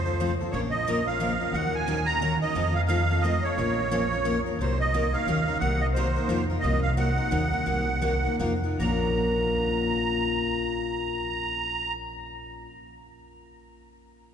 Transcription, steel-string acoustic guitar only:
0.06 C4 F4 A4
0.20 F3 A3 C4 F4 A4
0.41 C4 F4 A4
0.54 F3 A#3 C#4 F4 A#4
0.87 F3 A#3 C#4 F4 A#4
1.08 C#4 F4 A#4
1.20 F3 A#3 C#4 F4 A#4
1.41 C#4 F4 A#4
1.54 D#3 F#3 C#4 D#4 A#4
1.87 D#3 F#3 C#4 D#4 A#4
2.09 C#4 D#4 A#4
2.22 D#3 F#3 C#4 D#4 A#4
2.42 C#4 D#4 A#4
2.55 F3 A3 C4 F4 A4
2.88 F3 A3 C4 F4 A4
3.11 C4 F4 A4
3.24 F3 A3 C4 F4 A4
3.45 C4 F4 A4
3.58 F3 A#3 C#4 F4 A#4
3.91 F3 A#3 C#4 F4 A#4
4.13 C#4 F4 A#4
4.25 F3 A#3 C#4 F4 A#4
4.46 C#4 F4 A#4
4.61 C3 F#3 A#3 D#4 A#4
4.94 C3 F#3 A#3 D#4 A#4
5.14 A#3 D#4 A#4
5.28 D#3 F#3 C#4 D#4 A#4
5.48 C#4 D#4 A#4
5.61 C3 F#3 A#3 D#4 A#4
5.96 C3 F#3 A#3 D#4 A#4
6.16 A#3 D#4 A#4
6.29 F3 A#3 D#4 F4 A#4
6.50 D#4 F4 A#4
6.64 C3 F#3 A#3 D#4 A#4
6.97 C3 F#3 A#3 D#4 A#4
7.17 A#3 D#4 A#4
7.31 D#3 F#3 C#4 D#4 A#4
7.53 C#4 D#4 A#4
7.66 C3 F#3 A#3 D#4 A#4
8.01 C3 F#3 A#3 D#4 A#4
8.25 A#3 D#4 A#4
8.39 F3 A#3 D#4 F4 A#4
8.64 D#4 F4 A#4
8.80 A#2 F3 A#3 C#4 F4 A#4

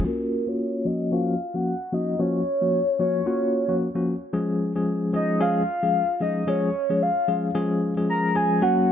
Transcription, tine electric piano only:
0.05 A#3 C#4 F4 F#4
0.47 A#3 C#4 F4 F#4
0.85 F3 A#3 C#4 F#4
1.12 F3 A#3 C#4 F#4
1.54 F3 A#3 C#4 F#4
1.92 F3 A#3 C#4 F#4
2.19 F3 A#3 C#4 F#4
2.61 F3 A#3 C#4 F#4
2.99 F3 A#3 C#4 F#4
3.26 A#3 C#4 F4 F#4
3.68 F3 A#3 C#4 F#4
3.95 F3 A#3 C#4 F#4
4.33 F3 G#3 C#4 G#4
4.75 F3 G#3 C#4 G#4
5.13 F3 G#3 C#4 G#4
5.40 F3 G#3 C#4 G#4
5.82 F3 G#3 C#4 G#4
6.21 F3 G#3 C#4 G#4
6.47 F3 G#3 C#4 G#4
6.90 F3 G#3 C#4 G#4
7.28 F3 G#3 C#4 G#4
7.54 F3 G#3 C#4 G#4
7.97 F3 G#3 C#4 G#4
8.35 F3 G#3 C#4 G#4
8.62 F#3 A#3 C#4 F#4

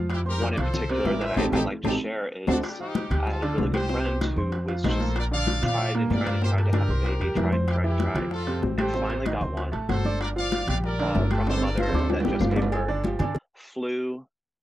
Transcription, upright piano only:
Already playing: F3 F4 F5
0.26 C4 C5 C6
0.59 F3 F4 F5
0.90 C3 C4 C5
1.06 E3 E4 E5
1.37 D#4 G4 A4
1.53 D#4 G4 A4
1.85 D#4 G4 A4
2.48 C4 D4 F#4
2.80 F3 F4 F5
3.11 G3 G4 G5
3.42 D3 D4 D5
3.74 G3 G4 G5
3.89 C3 C4 C5
4.21 D#3 D#4 D#5
4.37 C4 C5 C6
4.68 F3 F4 F5
4.84 D#3 D#4 D#5
5.00 A#3 A#4 A#5
5.31 D3 D4 D5
5.62 F3 F4 F5
5.94 A#2 A#3 A#4
6.26 F3 F4 F5
6.42 A#2 A#3 A#4
6.73 D3 D4 D5
6.89 C4 C5 C6
7.20 G3 G4 G5
7.37 E3 E4 E5
7.52 C4 C5 C6
7.83 E3 E4 E5
8.15 F3 F4 F5
8.47 C3 C4 C5
8.79 G3 G4 G5
8.95 C3 C4 C5
9.26 D#3 D#4 D#5
9.42 C4 C5 C6
9.72 A3 A4 A5
9.89 F#3 F#4 F#5
10.05 D4 D5 D6
10.36 F3 F4 F5
10.68 G3 G4 G5
10.99 D3 D4 D5
11.31 G3 G4 G5
11.47 D3 D4 D5
11.79 F3 F4 F5
11.94 D4 D5 D6
12.25 G3 G4 G5
12.41 F3 F4 F5
12.57 D4 D5 D6
12.88 D3 D4 D5
13.05 F3 F4 G4
13.20 D3 D4 D5

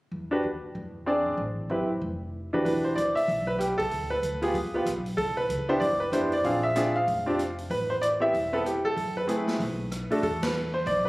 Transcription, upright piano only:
0.31 D4 F#4 G4 B4
1.06 C4 D4 G#4 D5
1.70 C4 E4 G4 B4
2.53 E3 D4 F#4 G4 B4
2.65 B4
2.84 C5
2.96 D5
3.15 E5
3.47 B4
3.59 G4
3.78 A4
4.10 B4
4.42 B3 F4 G4 G#4
4.74 B3 F4 G4 B4
5.17 A4
5.37 B4
5.68 B3 D4 E4 G4 C5
5.80 D5
6.00 B4
6.12 B3 D4 E4 G4 C5
6.33 D5
6.44 C4 D4 F4 G#4 F5
6.63 E5
6.76 C4 D4 F4 G#4
6.96 F5
7.26 C4 D4 F4 G4
7.71 B4
7.90 C5
8.02 D5
8.20 B3 C4 E4 G4 E5
8.53 B3 C4 E4 A4 B4
8.66 G4
8.85 A4
9.17 B4
9.27 A3 C4 E4 G#4
10.11 A3 D4 F#4 A4
10.23 A4
10.43 B4
10.74 C5
10.87 D5
11.05 B4

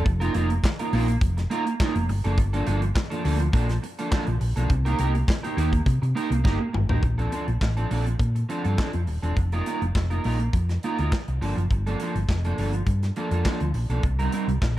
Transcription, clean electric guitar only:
0.04 muted clean electric guitar stroke
0.20 A#3 D#4 F4 A#4
0.34 A#3 D#4 F4 A#4
0.50 muted clean electric guitar stroke
0.65 muted clean electric guitar stroke
0.79 A#3 D#4 F4 A#4
0.93 A#3 D#4 F4 A#4
1.08 muted clean electric guitar stroke
1.37 muted clean electric guitar stroke
1.50 A#3 D#4 F4 A#4
1.66 muted clean electric guitar stroke
1.80 A#3 D#4 F4 A#4
1.95 muted clean electric guitar stroke
2.09 muted clean electric guitar stroke
2.24 F3 A#3 D4 A4
2.38 muted clean electric guitar stroke
2.53 F3 A#3 D4 A4
2.66 F3 A#3 D4 A4
2.82 muted clean electric guitar stroke
2.95 muted clean electric guitar stroke
3.10 F3 A#3 D4 A4
3.24 F3 A#3 D4 A4
3.39 muted clean electric guitar stroke
3.53 F3 A#3 D4 A4
3.68 muted clean electric guitar stroke
3.82 muted clean electric guitar stroke
3.99 F3 A#3 D4 A4
4.11 F3 A#3 D4 A4
4.27 muted clean electric guitar stroke
4.40 muted clean electric guitar stroke
4.56 F3 A#3 D4 A4
4.70 muted clean electric guitar stroke
4.85 A#3 D#4 G4 A#4
4.99 A#3 D#4 G4 A#4
5.14 muted clean electric guitar stroke
5.28 muted clean electric guitar stroke
5.43 A#3 D#4 G4 A#4
5.57 A#3 D#4 G4 A#4
5.72 muted clean electric guitar stroke
5.86 muted clean electric guitar stroke
6.02 muted clean electric guitar stroke
6.15 A#3 D#4 G4 A#4
6.31 muted clean electric guitar stroke
6.44 A#3 D#4 G4 A#4
6.59 muted clean electric guitar stroke
6.73 muted clean electric guitar stroke
6.89 A#3 D#4 G4 A#4
7.03 muted clean electric guitar stroke
7.18 F3 C4 D4 A4
7.32 F3 C4 D4 A4
7.47 muted clean electric guitar stroke
7.62 muted clean electric guitar stroke
7.77 F3 C4 D4 A4
7.90 F3 C4 D4 A4
8.06 muted clean electric guitar stroke
8.20 muted clean electric guitar stroke
8.35 muted clean electric guitar stroke
8.49 F3 C4 D4 A4
8.64 F3 C4 D4 A4
8.77 F3 C4 D4 A4
8.93 muted clean electric guitar stroke
9.07 muted clean electric guitar stroke
9.22 F3 C4 D4 A4
9.37 muted clean electric guitar stroke
9.53 A#3 D#4 F4 A#4
9.67 A#3 D#4 F4 A#4
9.82 muted clean electric guitar stroke
9.95 muted clean electric guitar stroke
10.10 A#3 D#4 F4 A#4
10.25 A#3 D#4 F4 A#4
10.40 muted clean electric guitar stroke
10.53 muted clean electric guitar stroke
10.69 muted clean electric guitar stroke
10.84 A#3 D#4 F4 A#4
10.99 A#3 D#4 F4 A#4
11.28 muted clean electric guitar stroke
11.41 F3 A#3 D4 A4
11.57 muted clean electric guitar stroke
11.71 muted clean electric guitar stroke
11.86 F3 A#3 D4 A4
12.00 F3 A#3 D4 A4
12.16 muted clean electric guitar stroke
12.29 muted clean electric guitar stroke
12.45 F3 A#3 D4 A4
12.58 F3 A#3 D4 A4
12.74 muted clean electric guitar stroke
12.87 muted clean electric guitar stroke
13.03 muted clean electric guitar stroke
13.16 F3 A#3 D4 A4
13.32 F3 A#3 D4 A4
13.46 F3 A#3 D4 A4
13.62 muted clean electric guitar stroke
13.75 muted clean electric guitar stroke
13.90 F3 A#3 D4 A4
14.04 muted clean electric guitar stroke
14.19 G3 C4 D#4 A#4
14.33 G3 C4 D#4 A#4
14.48 muted clean electric guitar stroke
14.62 muted clean electric guitar stroke

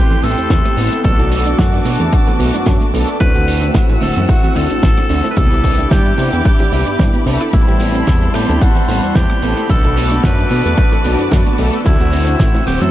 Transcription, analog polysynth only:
Already playing: A3 C4 E4 G4
0.77 B3 C4 E4 A4
1.03 A3 B3 D4 F#4
2.93 A3 B3 D4 A4
3.20 A3 C4 E4 F#4
5.09 A3 C4 E4 A4
5.36 B3 D4 E4 G4
7.26 B3 D4 E4 A4
7.52 G3 B3 C4 E4
9.42 B3 C4 E4 A4
9.68 A3 B3 D4 F#4
11.58 A3 B3 D4 A4
11.85 A3 C4 E4 F#4

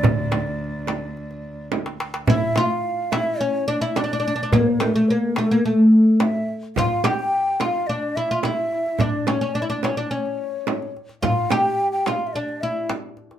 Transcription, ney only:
Already playing: D5
2.27 E5
2.55 E5
2.66 F5
3.11 E5
3.39 C#5
3.68 D5
3.82 E5
3.96 D5
4.53 A#4
4.59 A4
4.66 C#5
4.70 A#4
4.95 A4
5.09 C#5
5.13 A#4
5.35 A4
5.63 A4
6.21 E5 F5
6.76 F5
7.04 G5
7.60 F#5
7.65 F5
7.87 D5
8.16 E5
8.43 E5
8.98 E5
9.03 D5
9.27 D5
9.31 C#5
9.54 D5
9.68 D5
9.83 C#5
9.97 D5
10.10 D5
10.14 C#5
11.22 F5
11.51 G5 A5
11.92 G5
12.06 F5 F#5
12.27 E5
12.33 D5
12.61 E5

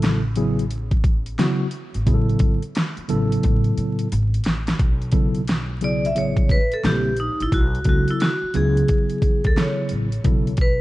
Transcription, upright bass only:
Already playing: A1
1.95 G#1
2.07 A1
2.40 G#1
2.97 muted upright bass stroke
3.09 A1
3.44 A2
3.77 A2
4.12 G#1
4.46 A1
4.80 B1
6.16 A1
6.84 A#1
7.40 A1
7.52 B1
7.85 C#2
8.43 muted upright bass stroke
8.55 C#2
9.45 D2
9.91 A1
10.25 B1

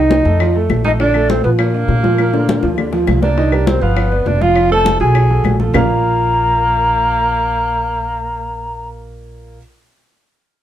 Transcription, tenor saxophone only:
Already playing: D#4
0.85 D#4
1.00 D4
1.30 C4
1.44 B3
1.59 A#3
3.23 D4
3.67 C4
3.82 B3
4.27 D4
4.42 F4
4.72 A4
5.01 G#4
5.74 A#3

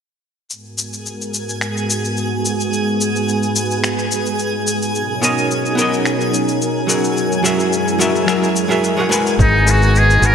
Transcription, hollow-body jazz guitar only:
5.21 B3 F#4 A#4 C#5 D#5
5.75 B3 F#4 A#4
5.80 C#5 D#5
6.87 F#3 F#4 G#4 A#4 F#5
7.43 F#3 F#4 G#4 A#4 E5
7.98 F#3 F#4 G#4 A#4 E5
8.26 F#3 F#4 G#4 A#4 E5
8.68 F#3 F#4 G#4 A#4 E5
8.97 F#3 F#4 G#4 A#4 F#5
9.09 G#3 G#4 A#4 B4 F#5
9.65 G#3 G#4 A#4 B4 F#5
10.19 G#3 F#4 G#4
10.24 B4 F#5

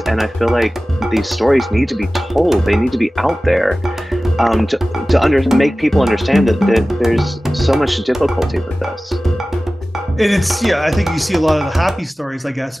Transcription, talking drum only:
5.46 C4
5.52 A3
5.92 G3
6.33 G3
6.61 G3
6.75 E3
7.13 D3 E3
7.45 D3
7.60 C3

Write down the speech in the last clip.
And I feel like these stories need to be told. They need to be out there um, to to under make people understand that, that there's so much difficulty with this. And it's yeah, I think you see a lot of the happy stories, I guess,